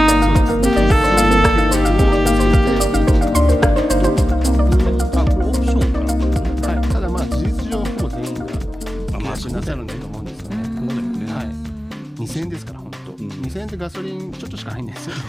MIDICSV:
0, 0, Header, 1, 6, 480
1, 0, Start_track
1, 0, Tempo, 545455
1, 1754, Time_signature, 4, 2, 24, 8
1, 12899, End_track
2, 0, Start_track
2, 0, Title_t, "Synth arpeggio sound"
2, 0, Program_c, 0, 84
2, 73, Note_on_c, 0, 74, 97
2, 121, Note_off_c, 0, 74, 0
2, 192, Note_on_c, 0, 77, 78
2, 240, Note_off_c, 0, 77, 0
2, 308, Note_on_c, 0, 72, 80
2, 390, Note_off_c, 0, 72, 0
2, 429, Note_on_c, 0, 77, 80
2, 479, Note_off_c, 0, 77, 0
2, 551, Note_on_c, 0, 60, 96
2, 600, Note_off_c, 0, 60, 0
2, 670, Note_on_c, 0, 74, 97
2, 720, Note_off_c, 0, 74, 0
2, 791, Note_on_c, 0, 77, 83
2, 840, Note_off_c, 0, 77, 0
2, 911, Note_on_c, 0, 72, 77
2, 991, Note_off_c, 0, 72, 0
2, 1030, Note_on_c, 0, 77, 78
2, 1079, Note_off_c, 0, 77, 0
2, 1149, Note_on_c, 0, 60, 102
2, 1199, Note_off_c, 0, 60, 0
2, 1268, Note_on_c, 0, 74, 107
2, 1318, Note_off_c, 0, 74, 0
2, 1387, Note_on_c, 0, 77, 79
2, 1438, Note_off_c, 0, 77, 0
2, 1506, Note_on_c, 0, 72, 80
2, 1589, Note_off_c, 0, 72, 0
2, 1627, Note_on_c, 0, 77, 85
2, 1678, Note_off_c, 0, 77, 0
2, 1750, Note_on_c, 0, 60, 105
2, 1799, Note_off_c, 0, 60, 0
2, 1866, Note_on_c, 0, 74, 107
2, 1917, Note_off_c, 0, 74, 0
2, 1989, Note_on_c, 0, 77, 74
2, 2039, Note_off_c, 0, 77, 0
2, 2108, Note_on_c, 0, 72, 76
2, 2190, Note_off_c, 0, 72, 0
2, 2227, Note_on_c, 0, 77, 86
2, 2278, Note_off_c, 0, 77, 0
2, 2348, Note_on_c, 0, 60, 107
2, 2398, Note_off_c, 0, 60, 0
2, 2464, Note_on_c, 0, 74, 95
2, 2517, Note_off_c, 0, 74, 0
2, 2586, Note_on_c, 0, 77, 78
2, 2637, Note_off_c, 0, 77, 0
2, 2704, Note_on_c, 0, 72, 87
2, 2788, Note_off_c, 0, 72, 0
2, 2826, Note_on_c, 0, 77, 78
2, 2877, Note_off_c, 0, 77, 0
2, 2947, Note_on_c, 0, 84, 101
2, 3029, Note_off_c, 0, 84, 0
2, 3068, Note_on_c, 0, 72, 78
2, 3150, Note_off_c, 0, 72, 0
2, 3188, Note_on_c, 0, 77, 102
2, 3270, Note_off_c, 0, 77, 0
2, 3309, Note_on_c, 0, 72, 111
2, 3425, Note_off_c, 0, 72, 0
2, 3434, Note_on_c, 0, 72, 114
2, 3546, Note_off_c, 0, 72, 0
2, 3556, Note_on_c, 0, 72, 103
2, 3666, Note_off_c, 0, 72, 0
2, 3676, Note_on_c, 0, 72, 80
2, 3754, Note_off_c, 0, 72, 0
2, 3797, Note_on_c, 0, 77, 77
2, 3843, Note_off_c, 0, 77, 0
2, 3919, Note_on_c, 0, 60, 91
2, 3964, Note_off_c, 0, 60, 0
2, 4040, Note_on_c, 0, 74, 96
2, 4084, Note_off_c, 0, 74, 0
2, 4160, Note_on_c, 0, 77, 82
2, 4205, Note_off_c, 0, 77, 0
2, 4277, Note_on_c, 0, 72, 79
2, 4355, Note_off_c, 0, 72, 0
2, 4397, Note_on_c, 0, 77, 71
2, 4443, Note_off_c, 0, 77, 0
2, 4517, Note_on_c, 0, 60, 97
2, 4563, Note_off_c, 0, 60, 0
2, 4636, Note_on_c, 0, 74, 96
2, 4682, Note_off_c, 0, 74, 0
2, 4755, Note_on_c, 0, 77, 72
2, 4802, Note_off_c, 0, 77, 0
2, 4876, Note_on_c, 0, 72, 68
2, 4954, Note_off_c, 0, 72, 0
2, 4997, Note_on_c, 0, 77, 70
2, 5043, Note_off_c, 0, 77, 0
2, 5114, Note_on_c, 0, 60, 91
2, 5161, Note_off_c, 0, 60, 0
2, 5234, Note_on_c, 0, 74, 103
2, 5282, Note_off_c, 0, 74, 0
2, 5355, Note_on_c, 0, 77, 77
2, 5402, Note_off_c, 0, 77, 0
2, 5477, Note_on_c, 0, 72, 70
2, 5555, Note_off_c, 0, 72, 0
2, 5595, Note_on_c, 0, 77, 82
2, 5642, Note_off_c, 0, 77, 0
2, 5715, Note_on_c, 0, 60, 97
2, 5762, Note_off_c, 0, 60, 0
2, 5837, Note_on_c, 0, 74, 91
2, 5883, Note_off_c, 0, 74, 0
2, 5954, Note_on_c, 0, 77, 66
2, 6002, Note_off_c, 0, 77, 0
2, 6080, Note_on_c, 0, 72, 75
2, 6156, Note_off_c, 0, 72, 0
2, 6199, Note_on_c, 0, 77, 77
2, 6244, Note_off_c, 0, 77, 0
2, 6321, Note_on_c, 0, 60, 90
2, 6365, Note_off_c, 0, 60, 0
2, 6439, Note_on_c, 0, 74, 93
2, 6484, Note_off_c, 0, 74, 0
2, 6558, Note_on_c, 0, 77, 77
2, 6603, Note_off_c, 0, 77, 0
2, 6676, Note_on_c, 0, 72, 68
2, 6754, Note_off_c, 0, 72, 0
2, 6794, Note_on_c, 0, 77, 72
2, 6841, Note_off_c, 0, 77, 0
2, 6915, Note_on_c, 0, 60, 103
2, 6962, Note_off_c, 0, 60, 0
2, 7037, Note_on_c, 0, 74, 93
2, 7083, Note_off_c, 0, 74, 0
2, 7155, Note_on_c, 0, 77, 79
2, 7202, Note_off_c, 0, 77, 0
2, 7275, Note_on_c, 0, 72, 77
2, 7354, Note_off_c, 0, 72, 0
2, 7395, Note_on_c, 0, 77, 74
2, 7442, Note_off_c, 0, 77, 0
2, 12899, End_track
3, 0, Start_track
3, 0, Title_t, "Viola"
3, 0, Program_c, 1, 41
3, 0, Note_on_c, 1, 63, 126
3, 280, Note_off_c, 1, 63, 0
3, 564, Note_on_c, 1, 67, 106
3, 802, Note_on_c, 1, 69, 119
3, 815, Note_off_c, 1, 67, 0
3, 1521, Note_on_c, 1, 67, 113
3, 1534, Note_off_c, 1, 69, 0
3, 3197, Note_off_c, 1, 67, 0
3, 12899, End_track
4, 0, Start_track
4, 0, Title_t, "Grand piano"
4, 0, Program_c, 2, 0
4, 0, Control_c, 2, 64, 127
4, 0, Note_on_c, 2, 63, 77
4, 71, Note_on_c, 2, 58, 107
4, 180, Note_off_c, 2, 58, 0
4, 193, Note_on_c, 2, 58, 80
4, 297, Note_off_c, 2, 58, 0
4, 310, Note_on_c, 2, 58, 86
4, 380, Note_off_c, 2, 58, 0
4, 434, Note_on_c, 2, 70, 81
4, 502, Note_off_c, 2, 70, 0
4, 552, Note_on_c, 2, 58, 80
4, 667, Note_off_c, 2, 58, 0
4, 674, Note_off_c, 2, 63, 0
4, 674, Note_on_c, 2, 63, 84
4, 742, Note_off_c, 2, 63, 0
4, 792, Note_on_c, 2, 58, 82
4, 861, Note_off_c, 2, 58, 0
4, 912, Note_on_c, 2, 62, 75
4, 1027, Note_off_c, 2, 62, 0
4, 1029, Note_on_c, 2, 58, 102
4, 1145, Note_off_c, 2, 58, 0
4, 1146, Note_on_c, 2, 70, 75
4, 1262, Note_on_c, 2, 58, 79
4, 1264, Note_off_c, 2, 70, 0
4, 1336, Note_off_c, 2, 58, 0
4, 1386, Note_on_c, 2, 63, 105
4, 1503, Note_on_c, 2, 58, 75
4, 1504, Note_off_c, 2, 63, 0
4, 1622, Note_off_c, 2, 58, 0
4, 1626, Note_on_c, 2, 67, 77
4, 1698, Note_off_c, 2, 67, 0
4, 1746, Note_on_c, 2, 58, 89
4, 1864, Note_off_c, 2, 58, 0
4, 1867, Note_on_c, 2, 63, 79
4, 1938, Note_off_c, 2, 63, 0
4, 1983, Note_on_c, 2, 58, 101
4, 2090, Note_off_c, 2, 58, 0
4, 2103, Note_on_c, 2, 58, 74
4, 2211, Note_off_c, 2, 58, 0
4, 2225, Note_on_c, 2, 58, 85
4, 2297, Note_off_c, 2, 58, 0
4, 2345, Note_on_c, 2, 70, 81
4, 2418, Note_off_c, 2, 70, 0
4, 2464, Note_on_c, 2, 58, 81
4, 2583, Note_off_c, 2, 58, 0
4, 2583, Note_on_c, 2, 63, 77
4, 2656, Note_off_c, 2, 63, 0
4, 2706, Note_on_c, 2, 58, 82
4, 2778, Note_off_c, 2, 58, 0
4, 2830, Note_on_c, 2, 62, 81
4, 2936, Note_off_c, 2, 62, 0
4, 2949, Note_on_c, 2, 62, 98
4, 3065, Note_off_c, 2, 62, 0
4, 3075, Note_on_c, 2, 70, 79
4, 3188, Note_off_c, 2, 70, 0
4, 3189, Note_on_c, 2, 62, 108
4, 3305, Note_off_c, 2, 62, 0
4, 3310, Note_on_c, 2, 63, 107
4, 3380, Note_off_c, 2, 63, 0
4, 3430, Note_on_c, 2, 58, 105
4, 3546, Note_off_c, 2, 58, 0
4, 3556, Note_on_c, 2, 67, 99
4, 3668, Note_off_c, 2, 67, 0
4, 3675, Note_on_c, 2, 58, 78
4, 3684, Control_c, 2, 64, 0
4, 3788, Note_off_c, 2, 58, 0
4, 3793, Note_on_c, 2, 63, 75
4, 3862, Note_off_c, 2, 63, 0
4, 3865, Control_c, 2, 64, 127
4, 3911, Note_on_c, 2, 58, 90
4, 4022, Note_off_c, 2, 58, 0
4, 4035, Note_on_c, 2, 58, 65
4, 4140, Note_off_c, 2, 58, 0
4, 4153, Note_on_c, 2, 58, 77
4, 4222, Note_off_c, 2, 58, 0
4, 4274, Note_on_c, 2, 70, 70
4, 4342, Note_off_c, 2, 70, 0
4, 4393, Note_on_c, 2, 58, 72
4, 4507, Note_off_c, 2, 58, 0
4, 4512, Note_on_c, 2, 63, 73
4, 4581, Note_off_c, 2, 63, 0
4, 4632, Note_on_c, 2, 58, 75
4, 4701, Note_off_c, 2, 58, 0
4, 4749, Note_on_c, 2, 60, 76
4, 4865, Note_off_c, 2, 60, 0
4, 4869, Note_on_c, 2, 58, 92
4, 4985, Note_off_c, 2, 58, 0
4, 4989, Note_on_c, 2, 70, 66
4, 5105, Note_off_c, 2, 70, 0
4, 5108, Note_on_c, 2, 58, 77
4, 5179, Note_off_c, 2, 58, 0
4, 5227, Note_on_c, 2, 63, 100
4, 5344, Note_off_c, 2, 63, 0
4, 5349, Note_on_c, 2, 58, 67
4, 5465, Note_off_c, 2, 58, 0
4, 5472, Note_on_c, 2, 67, 67
4, 5541, Note_off_c, 2, 67, 0
4, 5589, Note_on_c, 2, 58, 74
4, 5705, Note_off_c, 2, 58, 0
4, 5713, Note_on_c, 2, 63, 71
4, 5782, Note_off_c, 2, 63, 0
4, 5834, Note_on_c, 2, 58, 95
4, 5942, Note_off_c, 2, 58, 0
4, 5955, Note_on_c, 2, 58, 66
4, 6060, Note_off_c, 2, 58, 0
4, 6073, Note_on_c, 2, 58, 78
4, 6142, Note_off_c, 2, 58, 0
4, 6192, Note_on_c, 2, 70, 64
4, 6261, Note_off_c, 2, 70, 0
4, 6314, Note_on_c, 2, 58, 67
4, 6428, Note_off_c, 2, 58, 0
4, 6434, Note_on_c, 2, 63, 70
4, 6502, Note_off_c, 2, 63, 0
4, 6556, Note_on_c, 2, 58, 70
4, 6623, Note_off_c, 2, 58, 0
4, 6673, Note_on_c, 2, 60, 72
4, 6787, Note_off_c, 2, 60, 0
4, 6795, Note_on_c, 2, 58, 88
4, 6908, Note_off_c, 2, 58, 0
4, 6912, Note_on_c, 2, 70, 66
4, 7027, Note_off_c, 2, 70, 0
4, 7035, Note_on_c, 2, 58, 70
4, 7102, Note_off_c, 2, 58, 0
4, 7152, Note_on_c, 2, 63, 91
4, 7267, Note_off_c, 2, 63, 0
4, 7274, Note_on_c, 2, 58, 68
4, 7388, Note_off_c, 2, 58, 0
4, 7391, Note_on_c, 2, 67, 62
4, 7460, Note_off_c, 2, 67, 0
4, 7514, Note_on_c, 2, 57, 69
4, 7524, Control_c, 2, 64, 0
4, 7628, Note_off_c, 2, 57, 0
4, 7635, Note_on_c, 2, 63, 68
4, 7695, Control_c, 2, 64, 127
4, 7702, Note_off_c, 2, 63, 0
4, 7751, Note_on_c, 2, 57, 87
4, 7860, Note_off_c, 2, 57, 0
4, 7873, Note_on_c, 2, 57, 66
4, 7981, Note_off_c, 2, 57, 0
4, 7994, Note_on_c, 2, 57, 70
4, 8062, Note_off_c, 2, 57, 0
4, 8113, Note_on_c, 2, 69, 67
4, 8181, Note_off_c, 2, 69, 0
4, 8226, Note_on_c, 2, 57, 70
4, 8344, Note_off_c, 2, 57, 0
4, 8349, Note_on_c, 2, 63, 70
4, 8420, Note_off_c, 2, 63, 0
4, 8468, Note_on_c, 2, 57, 68
4, 8539, Note_off_c, 2, 57, 0
4, 8586, Note_on_c, 2, 60, 66
4, 8704, Note_off_c, 2, 60, 0
4, 8708, Note_on_c, 2, 57, 83
4, 8825, Note_off_c, 2, 57, 0
4, 8832, Note_on_c, 2, 69, 63
4, 8947, Note_off_c, 2, 69, 0
4, 8948, Note_on_c, 2, 57, 71
4, 9019, Note_off_c, 2, 57, 0
4, 9067, Note_on_c, 2, 63, 84
4, 9184, Note_off_c, 2, 63, 0
4, 9192, Note_on_c, 2, 57, 67
4, 9307, Note_off_c, 2, 57, 0
4, 9314, Note_on_c, 2, 65, 63
4, 9382, Note_off_c, 2, 65, 0
4, 9431, Note_on_c, 2, 57, 67
4, 9546, Note_off_c, 2, 57, 0
4, 9549, Note_on_c, 2, 63, 64
4, 9619, Note_off_c, 2, 63, 0
4, 9669, Note_on_c, 2, 57, 84
4, 9776, Note_off_c, 2, 57, 0
4, 9789, Note_on_c, 2, 57, 63
4, 9894, Note_off_c, 2, 57, 0
4, 9907, Note_on_c, 2, 57, 70
4, 9979, Note_off_c, 2, 57, 0
4, 10028, Note_on_c, 2, 69, 61
4, 10099, Note_off_c, 2, 69, 0
4, 10148, Note_on_c, 2, 57, 68
4, 10265, Note_off_c, 2, 57, 0
4, 10268, Note_on_c, 2, 63, 63
4, 10339, Note_off_c, 2, 63, 0
4, 10388, Note_on_c, 2, 57, 67
4, 10459, Note_off_c, 2, 57, 0
4, 10506, Note_on_c, 2, 60, 61
4, 10623, Note_off_c, 2, 60, 0
4, 10625, Note_on_c, 2, 57, 78
4, 10743, Note_off_c, 2, 57, 0
4, 10745, Note_on_c, 2, 69, 61
4, 10863, Note_off_c, 2, 69, 0
4, 10864, Note_on_c, 2, 57, 60
4, 10937, Note_off_c, 2, 57, 0
4, 10985, Note_on_c, 2, 63, 82
4, 11103, Note_off_c, 2, 63, 0
4, 11109, Note_on_c, 2, 57, 63
4, 11225, Note_off_c, 2, 57, 0
4, 11230, Note_on_c, 2, 65, 59
4, 11300, Note_off_c, 2, 65, 0
4, 11365, Control_c, 2, 64, 0
4, 12899, End_track
5, 0, Start_track
5, 0, Title_t, "Sub bass"
5, 0, Program_c, 3, 38
5, 0, Note_on_c, 3, 31, 101
5, 603, Note_off_c, 3, 31, 0
5, 674, Note_on_c, 3, 31, 79
5, 2524, Note_off_c, 3, 31, 0
5, 2594, Note_on_c, 3, 31, 83
5, 2670, Note_off_c, 3, 31, 0
5, 2711, Note_on_c, 3, 31, 94
5, 2864, Note_off_c, 3, 31, 0
5, 2950, Note_on_c, 3, 38, 100
5, 3104, Note_off_c, 3, 38, 0
5, 3194, Note_on_c, 3, 31, 108
5, 3346, Note_off_c, 3, 31, 0
5, 3434, Note_on_c, 3, 31, 101
5, 3586, Note_off_c, 3, 31, 0
5, 3674, Note_on_c, 3, 36, 96
5, 4443, Note_off_c, 3, 36, 0
5, 4515, Note_on_c, 3, 36, 76
5, 6364, Note_off_c, 3, 36, 0
5, 6436, Note_on_c, 3, 36, 76
5, 6511, Note_off_c, 3, 36, 0
5, 6554, Note_on_c, 3, 36, 86
5, 6706, Note_off_c, 3, 36, 0
5, 6796, Note_on_c, 3, 31, 97
5, 6947, Note_off_c, 3, 31, 0
5, 7514, Note_on_c, 3, 29, 85
5, 8283, Note_off_c, 3, 29, 0
5, 8356, Note_on_c, 3, 29, 73
5, 10205, Note_off_c, 3, 29, 0
5, 10276, Note_on_c, 3, 29, 71
5, 10351, Note_off_c, 3, 29, 0
5, 10395, Note_on_c, 3, 29, 83
5, 10546, Note_off_c, 3, 29, 0
5, 10635, Note_on_c, 3, 36, 94
5, 10786, Note_off_c, 3, 36, 0
5, 12899, End_track
6, 0, Start_track
6, 0, Title_t, "Drums"
6, 76, Note_on_c, 9, 82, 78
6, 164, Note_off_c, 9, 82, 0
6, 195, Note_on_c, 9, 82, 32
6, 283, Note_off_c, 9, 82, 0
6, 314, Note_on_c, 9, 36, 104
6, 315, Note_on_c, 9, 82, 43
6, 402, Note_off_c, 9, 36, 0
6, 403, Note_off_c, 9, 82, 0
6, 435, Note_on_c, 9, 82, 20
6, 523, Note_off_c, 9, 82, 0
6, 556, Note_on_c, 9, 82, 67
6, 644, Note_off_c, 9, 82, 0
6, 677, Note_on_c, 9, 82, 27
6, 765, Note_off_c, 9, 82, 0
6, 793, Note_on_c, 9, 36, 101
6, 797, Note_on_c, 9, 82, 39
6, 881, Note_off_c, 9, 36, 0
6, 885, Note_off_c, 9, 82, 0
6, 917, Note_on_c, 9, 82, 20
6, 1005, Note_off_c, 9, 82, 0
6, 1036, Note_on_c, 9, 82, 73
6, 1124, Note_off_c, 9, 82, 0
6, 1156, Note_on_c, 9, 82, 31
6, 1244, Note_off_c, 9, 82, 0
6, 1272, Note_on_c, 9, 36, 99
6, 1275, Note_on_c, 9, 37, 76
6, 1275, Note_on_c, 9, 82, 46
6, 1360, Note_off_c, 9, 36, 0
6, 1363, Note_off_c, 9, 37, 0
6, 1363, Note_off_c, 9, 82, 0
6, 1392, Note_on_c, 9, 82, 21
6, 1480, Note_off_c, 9, 82, 0
6, 1512, Note_on_c, 9, 82, 72
6, 1600, Note_off_c, 9, 82, 0
6, 1632, Note_on_c, 9, 82, 31
6, 1720, Note_off_c, 9, 82, 0
6, 1751, Note_on_c, 9, 82, 46
6, 1752, Note_on_c, 9, 36, 104
6, 1839, Note_off_c, 9, 82, 0
6, 1840, Note_off_c, 9, 36, 0
6, 1872, Note_on_c, 9, 82, 20
6, 1960, Note_off_c, 9, 82, 0
6, 1994, Note_on_c, 9, 82, 74
6, 2082, Note_off_c, 9, 82, 0
6, 2114, Note_on_c, 9, 82, 32
6, 2202, Note_off_c, 9, 82, 0
6, 2231, Note_on_c, 9, 36, 112
6, 2233, Note_on_c, 9, 82, 41
6, 2319, Note_off_c, 9, 36, 0
6, 2321, Note_off_c, 9, 82, 0
6, 2350, Note_on_c, 9, 82, 20
6, 2438, Note_off_c, 9, 82, 0
6, 2470, Note_on_c, 9, 82, 67
6, 2558, Note_off_c, 9, 82, 0
6, 2589, Note_on_c, 9, 82, 29
6, 2677, Note_off_c, 9, 82, 0
6, 2710, Note_on_c, 9, 82, 43
6, 2711, Note_on_c, 9, 36, 109
6, 2798, Note_off_c, 9, 82, 0
6, 2799, Note_off_c, 9, 36, 0
6, 2833, Note_on_c, 9, 82, 22
6, 2921, Note_off_c, 9, 82, 0
6, 2950, Note_on_c, 9, 82, 73
6, 3038, Note_off_c, 9, 82, 0
6, 3073, Note_on_c, 9, 82, 33
6, 3161, Note_off_c, 9, 82, 0
6, 3193, Note_on_c, 9, 36, 108
6, 3194, Note_on_c, 9, 37, 77
6, 3194, Note_on_c, 9, 82, 43
6, 3281, Note_off_c, 9, 36, 0
6, 3282, Note_off_c, 9, 37, 0
6, 3282, Note_off_c, 9, 82, 0
6, 3315, Note_on_c, 9, 82, 21
6, 3403, Note_off_c, 9, 82, 0
6, 3434, Note_on_c, 9, 82, 77
6, 3522, Note_off_c, 9, 82, 0
6, 3556, Note_on_c, 9, 82, 30
6, 3644, Note_off_c, 9, 82, 0
6, 3675, Note_on_c, 9, 82, 42
6, 3676, Note_on_c, 9, 36, 93
6, 3763, Note_off_c, 9, 82, 0
6, 3764, Note_off_c, 9, 36, 0
6, 3915, Note_on_c, 9, 82, 59
6, 4003, Note_off_c, 9, 82, 0
6, 4154, Note_on_c, 9, 82, 40
6, 4155, Note_on_c, 9, 36, 102
6, 4242, Note_off_c, 9, 82, 0
6, 4243, Note_off_c, 9, 36, 0
6, 4395, Note_on_c, 9, 82, 52
6, 4483, Note_off_c, 9, 82, 0
6, 4516, Note_on_c, 9, 82, 36
6, 4604, Note_off_c, 9, 82, 0
6, 4635, Note_on_c, 9, 36, 101
6, 4723, Note_off_c, 9, 36, 0
6, 4873, Note_on_c, 9, 82, 53
6, 4961, Note_off_c, 9, 82, 0
6, 4993, Note_on_c, 9, 82, 26
6, 5081, Note_off_c, 9, 82, 0
6, 5114, Note_on_c, 9, 82, 43
6, 5115, Note_on_c, 9, 36, 89
6, 5202, Note_off_c, 9, 82, 0
6, 5203, Note_off_c, 9, 36, 0
6, 5356, Note_on_c, 9, 82, 58
6, 5444, Note_off_c, 9, 82, 0
6, 5596, Note_on_c, 9, 36, 101
6, 5597, Note_on_c, 9, 82, 39
6, 5684, Note_off_c, 9, 36, 0
6, 5685, Note_off_c, 9, 82, 0
6, 5835, Note_on_c, 9, 82, 58
6, 5923, Note_off_c, 9, 82, 0
6, 6075, Note_on_c, 9, 36, 97
6, 6076, Note_on_c, 9, 82, 42
6, 6163, Note_off_c, 9, 36, 0
6, 6164, Note_off_c, 9, 82, 0
6, 6315, Note_on_c, 9, 82, 58
6, 6403, Note_off_c, 9, 82, 0
6, 6435, Note_on_c, 9, 82, 38
6, 6523, Note_off_c, 9, 82, 0
6, 6555, Note_on_c, 9, 36, 101
6, 6643, Note_off_c, 9, 36, 0
6, 6791, Note_on_c, 9, 82, 55
6, 6879, Note_off_c, 9, 82, 0
6, 6909, Note_on_c, 9, 82, 27
6, 6997, Note_off_c, 9, 82, 0
6, 7029, Note_on_c, 9, 82, 39
6, 7034, Note_on_c, 9, 36, 98
6, 7117, Note_off_c, 9, 82, 0
6, 7122, Note_off_c, 9, 36, 0
6, 7270, Note_on_c, 9, 82, 60
6, 7358, Note_off_c, 9, 82, 0
6, 7511, Note_on_c, 9, 82, 39
6, 7514, Note_on_c, 9, 36, 93
6, 7599, Note_off_c, 9, 82, 0
6, 7602, Note_off_c, 9, 36, 0
6, 7752, Note_on_c, 9, 82, 62
6, 7840, Note_off_c, 9, 82, 0
6, 7993, Note_on_c, 9, 82, 38
6, 7994, Note_on_c, 9, 36, 102
6, 8081, Note_off_c, 9, 82, 0
6, 8082, Note_off_c, 9, 36, 0
6, 8230, Note_on_c, 9, 82, 55
6, 8318, Note_off_c, 9, 82, 0
6, 8350, Note_on_c, 9, 82, 33
6, 8438, Note_off_c, 9, 82, 0
6, 8474, Note_on_c, 9, 36, 94
6, 8562, Note_off_c, 9, 36, 0
6, 8712, Note_on_c, 9, 82, 51
6, 8800, Note_off_c, 9, 82, 0
6, 8832, Note_on_c, 9, 82, 27
6, 8920, Note_off_c, 9, 82, 0
6, 8954, Note_on_c, 9, 36, 94
6, 8954, Note_on_c, 9, 82, 39
6, 9042, Note_off_c, 9, 36, 0
6, 9042, Note_off_c, 9, 82, 0
6, 9193, Note_on_c, 9, 82, 57
6, 9281, Note_off_c, 9, 82, 0
6, 9435, Note_on_c, 9, 36, 86
6, 9435, Note_on_c, 9, 82, 37
6, 9523, Note_off_c, 9, 36, 0
6, 9523, Note_off_c, 9, 82, 0
6, 9674, Note_on_c, 9, 82, 56
6, 9762, Note_off_c, 9, 82, 0
6, 9797, Note_on_c, 9, 82, 25
6, 9885, Note_off_c, 9, 82, 0
6, 9915, Note_on_c, 9, 36, 96
6, 9915, Note_on_c, 9, 82, 38
6, 10003, Note_off_c, 9, 36, 0
6, 10003, Note_off_c, 9, 82, 0
6, 10155, Note_on_c, 9, 82, 48
6, 10243, Note_off_c, 9, 82, 0
6, 10272, Note_on_c, 9, 82, 35
6, 10360, Note_off_c, 9, 82, 0
6, 10396, Note_on_c, 9, 36, 88
6, 10484, Note_off_c, 9, 36, 0
6, 10633, Note_on_c, 9, 82, 48
6, 10721, Note_off_c, 9, 82, 0
6, 10752, Note_on_c, 9, 82, 24
6, 10840, Note_off_c, 9, 82, 0
6, 10873, Note_on_c, 9, 82, 38
6, 10875, Note_on_c, 9, 36, 82
6, 10961, Note_off_c, 9, 82, 0
6, 10963, Note_off_c, 9, 36, 0
6, 11110, Note_on_c, 9, 82, 54
6, 11198, Note_off_c, 9, 82, 0
6, 12899, End_track
0, 0, End_of_file